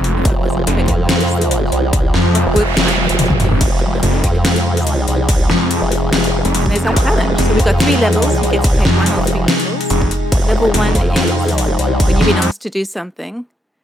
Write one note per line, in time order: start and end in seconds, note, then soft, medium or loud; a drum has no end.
0.00 0.24 F1 medium
0.00 12.52 C3 medium
0.00 12.52 F3 medium
0.00 12.52 G#3 medium
0.00 3.57 F4 medium
0.00 3.59 C5 medium
0.04 closed hi-hat soft
0.25 0.66 F1 loud
0.25 kick loud
0.25 closed hi-hat medium
0.67 0.87 F1 loud
0.67 closed hi-hat medium
0.88 1.71 F2 loud
0.88 kick medium
0.88 closed hi-hat medium
1.09 snare loud
1.09 closed hi-hat medium
1.20 closed hi-hat medium
1.41 closed hi-hat medium
1.51 closed hi-hat medium
1.72 2.12 C2 medium
1.72 closed hi-hat medium
1.93 kick loud
1.93 closed hi-hat medium
1.93 noise sweep medium
2.14 2.45 F2 loud
2.14 snare medium
2.35 closed hi-hat medium
2.46 2.75 F1 loud
2.56 kick medium
2.56 closed hi-hat medium
2.77 3.07 F1 loud
2.77 snare loud
2.77 closed hi-hat medium
2.88 closed hi-hat medium
2.98 high tom medium
3.09 3.49 F1 loud
3.09 closed hi-hat medium
3.19 closed hi-hat medium
3.19 mid tom medium
3.30 kick medium
3.30 mid tom medium
3.40 closed hi-hat medium
3.40 mid tom medium
3.51 3.59 F1 loud
3.51 mid tom medium
3.61 4.01 F1 loud
3.61 12.52 D#4 medium
3.61 10.30 G#4 medium
3.61 kick loud
3.61 closed hi-hat medium
3.61 crash medium
4.03 4.22 F1 loud
4.03 closed hi-hat medium
4.03 crash soft
4.24 5.06 F2 loud
4.24 kick medium
4.24 closed hi-hat medium
4.45 snare loud
4.45 closed hi-hat medium
4.45 crash medium
4.56 closed hi-hat medium
4.77 closed hi-hat medium
4.87 closed hi-hat medium
4.87 crash soft
5.08 5.48 C2 loud
5.08 closed hi-hat medium
5.29 kick loud
5.29 closed hi-hat medium
5.29 crash medium
5.50 5.80 F2 medium
5.50 snare medium
5.71 closed hi-hat medium
5.71 crash soft
5.82 6.11 F1 loud
5.92 closed hi-hat medium
6.13 6.43 F1 loud
6.13 snare loud
6.13 closed hi-hat medium
6.13 crash medium
6.24 closed hi-hat medium
6.45 6.95 F1 medium
6.45 closed hi-hat medium
6.55 closed hi-hat medium
6.55 crash soft
6.66 kick medium
6.76 closed hi-hat medium
6.87 zap medium
6.96 7.37 F1 loud
6.96 kick loud
6.96 closed hi-hat medium
6.96 crash medium
7.38 7.58 F1 loud
7.38 closed hi-hat medium
7.38 crash soft
7.59 8.42 F2 loud
7.59 kick medium
7.59 closed hi-hat medium
7.80 snare loud
7.80 closed hi-hat medium
7.80 crash medium
7.92 closed hi-hat medium
8.13 closed hi-hat medium
8.22 closed hi-hat medium
8.22 crash soft
8.43 8.84 C2 loud
8.43 closed hi-hat medium
8.64 kick loud
8.64 closed hi-hat medium
8.64 crash medium
8.85 9.16 F2 loud
8.85 snare medium
9.06 closed hi-hat medium
9.06 crash soft
9.18 9.47 F1 loud
9.27 closed hi-hat medium
9.48 snare loud
9.48 closed hi-hat medium
9.48 crash medium
9.60 closed hi-hat medium
9.81 closed hi-hat medium
9.90 10.10 F1 loud
9.90 closed hi-hat medium
9.90 crash soft
10.02 kick medium
10.11 closed hi-hat medium
10.32 10.73 F1 loud
10.32 12.52 C5 medium
10.32 kick loud
10.32 closed hi-hat medium
10.32 crash medium
10.74 10.94 F1 loud
10.74 closed hi-hat medium
10.74 crash soft
10.95 11.77 F2 loud
10.95 kick medium
10.95 closed hi-hat medium
11.16 snare loud
11.16 closed hi-hat medium
11.16 crash medium
11.27 closed hi-hat medium
11.48 closed hi-hat medium
11.58 closed hi-hat medium
11.58 crash soft
11.79 12.19 C2 loud
11.79 closed hi-hat medium
12.00 kick loud
12.00 closed hi-hat medium
12.00 crash medium
12.21 12.52 F2 loud
12.21 snare medium
12.42 closed hi-hat medium
12.42 crash soft